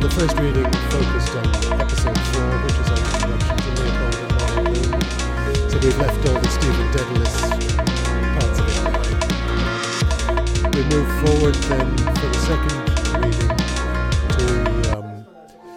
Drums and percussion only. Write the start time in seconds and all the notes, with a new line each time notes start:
0.01 kick
0.11 open hi-hat
0.19 closed hi-hat
0.29 low woodblock
0.37 low woodblock
0.55 kick
0.65 low woodblock
0.73 snare
0.91 closed hi-hat
1.00 snare
1.26 closed hi-hat
1.44 kick
1.54 open hi-hat, low woodblock
1.62 closed hi-hat
1.71 low woodblock
1.80 low woodblock
1.89 open hi-hat
1.98 kick, closed hi-hat
2.07 low woodblock
2.15 snare
2.25 open hi-hat
2.33 closed hi-hat
2.69 kick, open hi-hat
2.87 kick
2.96 open hi-hat
3.05 closed hi-hat
3.08 closed hi-hat
3.11 closed hi-hat
3.14 closed hi-hat, low woodblock
3.17 closed hi-hat
3.20 closed hi-hat, low woodblock
3.40 kick, closed hi-hat
3.50 low woodblock
3.58 snare
3.76 closed hi-hat
3.86 snare
4.12 closed hi-hat
4.30 kick
4.39 open hi-hat, low woodblock
4.42 low woodblock
4.44 low woodblock
4.46 closed hi-hat, low woodblock
4.57 low woodblock
4.66 low woodblock
4.75 open hi-hat
4.83 kick, closed hi-hat
4.93 low woodblock
5.01 snare
5.11 open hi-hat
5.19 closed hi-hat
5.55 kick, open hi-hat
5.73 kick
5.82 open hi-hat
5.91 closed hi-hat
6.00 low woodblock
6.09 low woodblock
6.26 kick, closed hi-hat
6.36 low woodblock
6.44 snare
6.62 closed hi-hat
6.71 snare
6.98 closed hi-hat
7.15 kick
7.25 open hi-hat, low woodblock
7.38 closed hi-hat
7.43 low woodblock
7.51 low woodblock
7.61 open hi-hat
7.69 kick, closed hi-hat
7.79 low woodblock
7.87 snare
7.96 open hi-hat
8.05 closed hi-hat
8.41 kick, open hi-hat
8.58 kick
8.68 open hi-hat
8.70 open hi-hat
8.72 open hi-hat
8.74 closed hi-hat, open hi-hat
8.86 low woodblock
8.94 low woodblock
9.04 open hi-hat
9.12 kick
9.21 closed hi-hat, low woodblock
9.30 snare
9.57 snare
9.83 closed hi-hat
9.93 closed hi-hat
10.01 kick
10.11 open hi-hat, low woodblock
10.19 closed hi-hat
10.29 low woodblock
10.37 low woodblock
10.47 open hi-hat
10.55 kick, closed hi-hat
10.65 low woodblock
10.73 snare
10.91 closed hi-hat, open hi-hat
11.26 kick, open hi-hat
11.31 open hi-hat
11.36 open hi-hat
11.40 open hi-hat
11.44 kick
11.54 open hi-hat
11.62 closed hi-hat
11.71 low woodblock
11.80 low woodblock
11.98 kick, closed hi-hat
12.07 low woodblock
12.16 snare
12.33 closed hi-hat
12.43 snare
12.69 closed hi-hat
12.87 kick
12.97 open hi-hat, low woodblock
13.05 closed hi-hat
13.14 low woodblock
13.23 low woodblock
13.32 open hi-hat
13.41 kick, closed hi-hat
13.50 low woodblock
13.59 snare
13.68 open hi-hat
13.76 closed hi-hat
14.12 kick, open hi-hat
14.30 kick
14.39 open hi-hat
14.48 closed hi-hat
14.66 low woodblock
14.83 kick, closed hi-hat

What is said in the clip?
the first reading focused on episode four, which is our introduction to Leopold and Molly Bloom. So we've left all the Stephen Dedalus parts of it behind. Um, we move forward then for the second reading to um,